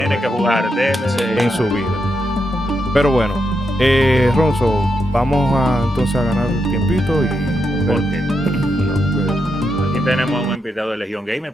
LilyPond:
<<
  \new Staff \with { instrumentName = "Lead electric guitar" } { \time 4/4 \key g \minor \tempo 4 = 91 a'8 bes'8 g''8 f''8 g''8 d''4. | d''8 c''4. bes'8 a'4 r8 | bes'8 d''8 bes''8 a''8 bes''8 g''4. | g''8 f''4. ees''8 d''4 bes''8 | }
  \new Staff \with { instrumentName = "Analog synth pad" } { \clef bass \time 4/4 \key g \minor << { a''1~ | a''1 | d1~ | d1 | } \\ { <g bes>1~ | <g bes>1~ | <g bes>1~ | <g bes>1 | } >> }
  \new Staff \with { instrumentName = "Synth arpeggio sound" } { \clef bass \time 4/4 \key g \minor g,16 r16 g16 f16 d'16 g,16 g,16 r16 g16 f16 d'16 g,16 g,16 r16 g16 f16 | d'16 g,16 g,16 r16 g16 f16 d'16 g,16 g,16 r16 g16 f16 d'16 g,16 g,16 r16 | g16 f16 d'16 g,16 g,16 r16 g16 f16 d'16 g,16 g,16 r16 g16 f16 d'16 g,16 | g,16 r16 g16 f16 d'16 g,16 g,16 r16 g16 f16 bes,16 g,16 c16 g,16 d'16 g16 | }
  \new Staff \with { instrumentName = "Synth drone" } { \clef bass \time 4/4 \key g \minor g,,1~ | g,,1~ | g,,1~ | g,,1 | }
  \new DrumStaff \with { instrumentName = "Drums" } \drummode { \time 4/4 hh16 hh16 hh16 hh16 hh16 hh16 hh16 <cgho hh>16 hh16 <cgho hh>16 hh16 hh16 hh16 hh16 hh16 hh16 | hh16 hh16 hh16 hh16 hh16 hh16 hh16 <cgho hh>16 hh16 hh16 hh16 hh16 hh16 hh16 hh16 hh16 | hh16 hh16 hh16 hh16 hh16 hh16 hh16 <cgho hh>16 hh16 <cgho hh>16 hh16 hh16 hh16 hh16 hh16 hh16 | hh16 hh16 hh16 hh16 hh16 hh16 hh16 <cgho hh>16 hh16 hh16 hh16 hh16 hh16 hh16 hh16 hh16 | }
>>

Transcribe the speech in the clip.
Tiene vez que jugar, debe de jugar. en su vida. Pero bueno, eh, Ronzo, vamos a entonces a ganar tiempito y no sé, ¿Por qué? no, porque Aquí tenemos a un invitado de Legión Gamer.